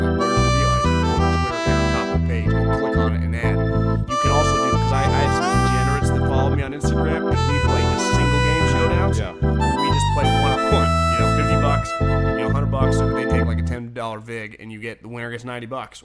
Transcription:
Already playing: fingered electric bass E2, tonewheel organ G3 B3 E4 G4
0.21 harmonica D5
0.37 fingered electric bass B1
0.83 fingered electric bass E2, tonewheel organ G3 B3 E4 G4, harmonica B4
1.03 harmonica A4
1.17 fingered electric bass E2, harmonica G4
1.49 harmonica E4, muted fingered electric bass stroke
1.65 fingered electric bass D2, tonewheel organ G3 B3 E4 G4
2.14 fingered electric bass E2
2.46 fingered electric bass A1, tonewheel organ A3 C4 E4 A4
2.95 fingered electric bass E2
3.43 fingered electric bass A1, tonewheel organ A3 C4 E4 A4
3.75 fingered electric bass A1
4.08 harmonica D5, muted fingered electric bass stroke
4.25 fingered electric bass F#1, tonewheel organ A3 C4 E4 A4
4.72 fingered electric bass A1, harmonica A4
4.92 harmonica G4
5.04 fingered electric bass E1, tonewheel organ G3 B3 E4 G4, harmonica A4
5.26 harmonica G4
5.40 harmonica G4
5.54 fingered electric bass B1
6.01 fingered electric bass E1, tonewheel organ G3 B3 E4 G4
6.34 fingered electric bass E1
6.66 muted fingered electric bass stroke
6.83 fingered electric bass D2, tonewheel organ G3 B3 E4 G4
7.31 fingered electric bass E1, harmonica A4
7.51 harmonica B4
7.63 fingered electric bass E1, tonewheel organ G3 B3 E4 F#4
7.67 harmonica A4
7.99 harmonica B4
8.13 fingered electric bass B1
8.60 fingered electric bass E1, tonewheel organ G3 B3 E4 G4
8.92 fingered electric bass E1
9.25 muted fingered electric bass stroke
9.42 fingered electric bass D2, tonewheel organ G3 B3 E4 G4
9.61 harmonica A5
9.77 harmonica B5
9.90 fingered electric bass G1, harmonica A#5
10.09 harmonica A5
10.21 fingered electric bass A1, tonewheel organ A3 C4 E4 A4, harmonica G5
10.57 harmonica E5
10.71 fingered electric bass E2
11.19 fingered electric bass A1, tonewheel organ A3 C4 E4 A4
11.51 fingered electric bass A1
11.84 muted fingered electric bass stroke
12.00 fingered electric bass F#1, tonewheel organ A3 C4 E4 A4
12.48 fingered electric bass A1
12.80 fingered electric bass A1, tonewheel organ A3 C4 E4 A4
13.31 fingered electric bass E2

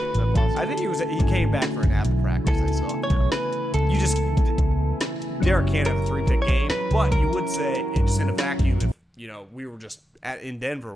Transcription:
Already playing: synth keys D3 A3 C#4 E4 F#4, ambient pad D3 A3 C#4 E4 F#4, clean electric guitar B4
0.14 fingered electric bass A1, closed hi-hat
0.35 clean electric guitar A4, kick, closed hi-hat
0.56 closed hi-hat
0.78 closed hi-hat
0.99 closed hi-hat
1.19 fingered electric bass G#1, synth keys D3 A3 C#4 E4 G#5, kick, closed hi-hat
1.62 snare, closed hi-hat
1.83 fingered electric bass F#1, kick, closed hi-hat
2.05 fingered electric bass B1, closed hi-hat
2.45 fingered electric bass C#2, synth keys C#3 A3 B3, ambient pad C#3 B3 G#5, clean electric guitar A4, kick, closed hi-hat
2.49 synth keys E4 G#5
2.68 closed hi-hat
2.89 closed hi-hat
3.03 clean electric guitar C#5
3.10 fingered electric bass B1, kick, closed hi-hat
3.32 clean electric guitar B4, snare
3.53 closed hi-hat
3.74 fingered electric bass C#2, clean electric guitar A4, closed hi-hat
3.95 closed hi-hat
4.16 closed hi-hat
4.37 kick, closed hi-hat
4.58 fingered electric bass C#2, kick, closed hi-hat
5.01 snare, closed hi-hat
5.22 closed hi-hat
5.40 fingered electric bass F#1, synth keys F#3 C#4 E4, ambient pad F#3 C#4 G4 A#5, kick, closed hi-hat
5.45 synth keys G4 C#5
5.85 clean electric guitar A#4, closed hi-hat
6.06 closed hi-hat
6.27 kick, closed hi-hat
6.42 clean electric guitar C#5
6.48 muted fingered electric bass stroke, kick, closed hi-hat
6.70 clean electric guitar B4, muted fingered electric bass stroke, snare
6.91 fingered electric bass C#2, closed hi-hat
7.11 clean electric guitar A#4, ambient pad F#5, kick, closed hi-hat
7.33 closed hi-hat
7.54 closed hi-hat
7.75 closed hi-hat
7.96 fingered electric bass G2, kick, closed hi-hat
8.38 snare, closed hi-hat
8.59 fingered electric bass F#2, kick, closed hi-hat
8.80 fingered electric bass A#1, closed hi-hat

